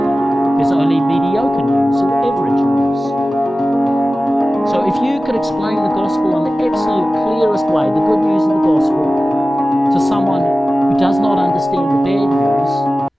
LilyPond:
\new Staff \with { instrumentName = "Hammered dulcimer" } { \clef bass \time 4/4 \key des \mixolydian \tempo 4 = 110 des16 ges16 des16 bes16 des8 des'16 des16 des16 ges16 des16 bes16 des8 des'16 des16 | des16 ges16 des16 bes16 des8 des'16 des16 des16 ges16 des16 bes16 des8 des'16 des16 | ees16 aes16 ees16 ces'16 ees8 ees'16 ees16 ees16 aes16 ees16 ces'16 ees8 ees'16 ees16 | ees16 aes16 ees16 ces'16 ees8 ees'16 ees16 ees16 aes16 ees16 ces'16 ees8 ees'16 ees16 |
des16 ges16 des16 ees16 des8 des'16 des16 des16 ges16 des16 ees16 des8 des'16 des16 | des16 ges16 des16 ees16 des8 des'16 des16 des16 ges16 des16 ees16 des8 des'16 des16 | }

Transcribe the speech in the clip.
There's only mediocre news or average news. So, if you could explain the gospel in the absolute clearest way, the good news of the gospel, to someone who does not understand the bad news,